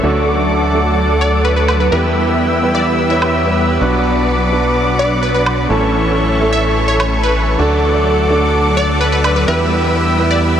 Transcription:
Already playing: A4
0.02 D2 F#3 A3 D4 F#4 A4 D5 F#5 D6
0.73 A3 D4 F#4 A4
1.21 D5
1.45 B4
1.56 B4
1.68 B4, high woodblock
1.80 B4
1.91 E2 G3 B3 E4 G4 B4 E5 G5 E6
2.62 B3 E4 G4 B4
2.75 D5
3.10 B3 E4 G4 C#5 E5
3.22 high woodblock
3.45 B3 E4 G4 B4
3.80 B1 F#3 B3 D4 F#4 B4 D5 F#5 D6
4.51 B3 D4 F#4 B4
4.99 D5
5.23 B4
5.34 B4
5.46 high woodblock
5.69 A1 E3 A3 C#4 E4 A4 C#5 E5 C#6
6.40 A3 C#4 E4 A4
6.53 E5
6.88 C#5
7.00 C#5, high woodblock
7.23 B4
7.58 D2 F#3 A3 D4 F#4 A4 D5 F#5 D6
8.29 A3 D4 F#4 A4
8.77 D5
9.01 B4
9.12 B4
9.24 B4, high woodblock
9.36 B4
9.47 E2 G3 B3 E4 G4 B4 E5 G5 E6
10.18 B3 E4 G4 B4
10.31 D5
10.42 reverse cymbal

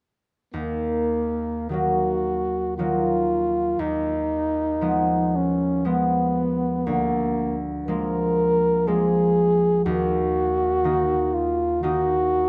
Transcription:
0.54 D#2 A#3
1.69 D#3 F#3 F#4
1.73 A#3
2.78 D#3 F#3 A#3 F4
3.79 D#2 D#4
4.81 F3 G#3 B3
5.36 C#4
5.85 F3 G#3 B3
6.86 D2 A#3
7.87 F3 G#3 A#3 A#4
8.87 F3 G#3 A#3 G#4
9.86 D#2 F#4
10.84 D#3 A#3 D#4
11.34 F4
11.83 D#3 A#3 D#4 F#4

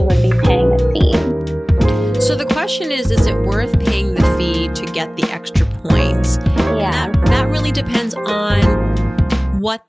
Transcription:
Already playing: C3 F3 A#3 D#4 G#4 C5
0.10 A#1, kick, snare, open hi-hat
0.43 B1 D#3 G#3 C#4 F#4 G#4 B4, kick, closed hi-hat
0.79 A#4, closed hi-hat
1.01 D#2, kick
1.11 D#2 E3 C#4 D#4 E4 A#4, snare, closed hi-hat
1.17 G3
1.47 closed hi-hat
1.69 E2, kick
1.77 G#1 F3 A#3 D#4, kick, closed hi-hat
1.83 G#4 C5
2.12 B4, closed hi-hat
2.17 C5
2.49 snare, closed hi-hat
2.84 closed hi-hat
3.05 G1
3.16 G#1 F3 A#3 D#4 G#4 A#4, kick, closed hi-hat
3.20 B4
3.26 C5
3.52 closed hi-hat
3.73 C2, kick
3.85 snare, closed hi-hat
4.16 C#2 E3 A#3 D#4, closed hi-hat
4.20 F3 G#4 C5, kick
4.54 closed hi-hat
4.87 closed hi-hat
5.22 snare, closed hi-hat
5.56 G#1, kick, snare, closed hi-hat
5.89 B1 F3 A#3 D#4 G#4 C5, kick, closed hi-hat
5.99 C#5
6.24 closed hi-hat
6.46 D#2, kick
6.56 D#2 A#3 D#4 E4 G4 C5, snare, closed hi-hat
6.67 C#5
6.92 closed hi-hat
7.14 E2, kick
7.22 G#1 F3 A#3 D#4, kick, closed hi-hat
7.28 G#4 C5
7.59 closed hi-hat
7.94 snare, closed hi-hat
8.16 G4 C5
8.28 A#4 D#5, closed hi-hat
8.50 G1 G4 C5
8.62 G#1 F3 A#3 D#4 G#4 C5, kick, closed hi-hat
8.97 closed hi-hat
9.18 C2, kick
9.30 snare, closed hi-hat

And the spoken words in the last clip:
would be paying a fee. So the question is, is it worth paying the fee to get the extra points? Yeah. That, that really depends on what